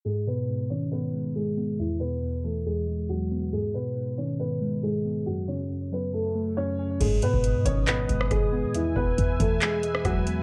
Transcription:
<<
  \new Staff \with { instrumentName = "Analog synth pad" } { \time 4/4 \key gis \phrygian \tempo 4 = 138 << { r1 | r1 | r1 | r1 |
<b' dis'' dis'''>1 | <b' e'' e'''>1 | } \\ { r1 | r1 | r1 | r1 |
gis''1~ | gis''1 | } >> }
  \new Staff \with { instrumentName = "Grand piano" } { \time 4/4 \key gis \phrygian <gis gis'>8 <b b'>4 <cis' cis''>8 <b b'>4 <gis gis'>4 | <e e'>8 <b b'>4 <a a'>8 <gis gis'>4 <fis fis'>4 | <gis gis'>8 <b b'>4 <cis' cis''>8 <b b'>4 <gis gis'>4 | <fis fis'>8 <cis' cis''>4 <b b'>8 <a a'>4 <cis' cis''>4 |
<gis gis'>8 <b b'>4 <cis' cis''>8 <b b'>4 <gis gis'>4 | <e e'>8 <b b'>4 <a a'>8 <gis gis'>4 <fis fis'>4 | }
  \new Staff \with { instrumentName = "Synth keys" } { \clef bass \time 4/4 \key gis \phrygian gis,8 b,8 gis,8 dis8 gis,8 gis8 gis,8 b8 | e,8 b,8 e,8 e8 e,8 gis8 e,8 b8 | gis,8 b,8 gis,8 dis8 gis,8 gis8 gis,8 b8 | fis,8 cis8 fis,8 fis8 fis,8 a8 fis,8 cis'8 |
gis,8 b,8 gis,8 dis8 gis,8 gis8 gis,8 b8 | e,8 b,8 e,8 e8 e,8 gis8 e,8 b8 | }
  \new Staff \with { instrumentName = "808-style bass" } { \clef bass \time 4/4 \key gis \phrygian r1 | r1 | r1 | r1 |
gis,,8 gis,16 gis,,8 gis,16 gis,,4 gis,,8 fis,,8. b,16 | r8 e,,8 e,8 e,4. e,,8 r8 | }
  \new DrumStaff \with { instrumentName = "Drums" } \drummode { \time 4/4 r4 r4 r4 r4 | r4 r4 r4 r4 | r4 r4 r4 r4 | r4 r4 r4 r4 |
<cymc hh bd>8 hh16 bd16 hh8 <hh bd>8 <hc hh>8 <hh bd>16 ss16 <hh bd ss>4 | hh8 bd8 <hh bd>8 <hh bd>8 <hc hh>8 hh16 ss16 <hh bd ss>8 hh8 | }
>>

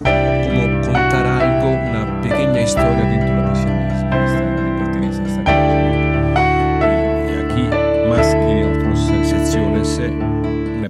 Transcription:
<<
  \new Staff \with { instrumentName = "Grand piano" } { \time 6/8 \key c \lydian \tempo 4. = 44 <g' d'' e'' g''>4 <fis' fis''>8 <e' g' e''>4 <d' d''>8 | <e' g' e''>4. <c' e' c''>4 r8 | <g' d'' e'' g''>4 <fis' fis''>8 <e' a' e''>4 <d' d''>8 | <e' a' e''>2 r4 | }
  \new Staff \with { instrumentName = "Steel-string acoustic guitar" } { \clef bass \time 6/8 \key c \lydian << { <e g d' e'>8 g8 d'16 g8. g8 d'16 g16~ | g8 g8 d'16 g8. g8 d'16 g16 | <a d' e'>8 d'8 e'16 d'8. d'8 e'16 d'16 | r8 d'8 e'16 d'8. d'8 e'16 d'16 | } \\ { c16 e8 g,8. c16 e8 g,8. | c16 e8 g,8. c16 e8 g,8. | d16 a8 a,8. d16 a8 a,8. | d16 a8 a,8. d16 a8 a,8. | } >> }
  \new Staff \with { instrumentName = "Fretless electric bass" } { \clef bass \time 6/8 \key c \lydian c,2. | c,2. | d,2. | d,2. | }
>>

